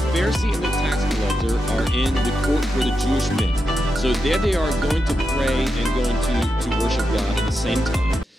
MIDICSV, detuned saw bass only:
0, 0, Header, 1, 2, 480
1, 0, Start_track
1, 0, Key_signature, 1, "minor"
1, 0, Tempo, 379747
1, 441, Time_signature, 4, 2, 24, 8
1, 10404, End_track
2, 0, Start_track
2, 0, Title_t, "Detuned saw bass"
2, 0, Program_c, 0, 39
2, 0, Note_on_c, 0, 36, 98
2, 308, Note_off_c, 0, 36, 0
2, 335, Note_on_c, 0, 36, 101
2, 420, Note_off_c, 0, 36, 0
2, 441, Note_on_c, 0, 31, 97
2, 900, Note_off_c, 0, 31, 0
2, 919, Note_on_c, 0, 31, 97
2, 1139, Note_off_c, 0, 31, 0
2, 1160, Note_on_c, 0, 31, 94
2, 2228, Note_off_c, 0, 31, 0
2, 2254, Note_on_c, 0, 31, 100
2, 2339, Note_off_c, 0, 31, 0
2, 2360, Note_on_c, 0, 31, 97
2, 2819, Note_off_c, 0, 31, 0
2, 2839, Note_on_c, 0, 31, 97
2, 3059, Note_off_c, 0, 31, 0
2, 3080, Note_on_c, 0, 31, 101
2, 4148, Note_off_c, 0, 31, 0
2, 4173, Note_on_c, 0, 43, 99
2, 4258, Note_off_c, 0, 43, 0
2, 4279, Note_on_c, 0, 28, 100
2, 4739, Note_off_c, 0, 28, 0
2, 4759, Note_on_c, 0, 28, 97
2, 4979, Note_off_c, 0, 28, 0
2, 5000, Note_on_c, 0, 28, 94
2, 6068, Note_off_c, 0, 28, 0
2, 6094, Note_on_c, 0, 28, 99
2, 6179, Note_off_c, 0, 28, 0
2, 6200, Note_on_c, 0, 28, 96
2, 6659, Note_off_c, 0, 28, 0
2, 6679, Note_on_c, 0, 28, 95
2, 6899, Note_off_c, 0, 28, 0
2, 6920, Note_on_c, 0, 28, 96
2, 8012, Note_on_c, 0, 40, 101
2, 8031, Note_off_c, 0, 28, 0
2, 8098, Note_off_c, 0, 40, 0
2, 8118, Note_on_c, 0, 33, 97
2, 8578, Note_off_c, 0, 33, 0
2, 8599, Note_on_c, 0, 33, 100
2, 8819, Note_off_c, 0, 33, 0
2, 8839, Note_on_c, 0, 33, 97
2, 9907, Note_off_c, 0, 33, 0
2, 9934, Note_on_c, 0, 33, 101
2, 10019, Note_off_c, 0, 33, 0
2, 10039, Note_on_c, 0, 33, 99
2, 10404, Note_off_c, 0, 33, 0
2, 10404, End_track
0, 0, End_of_file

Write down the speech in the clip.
Pharisee and the tax collector are in the court for the Jewish men. So there they are going to pray and going to, to worship God at the same time.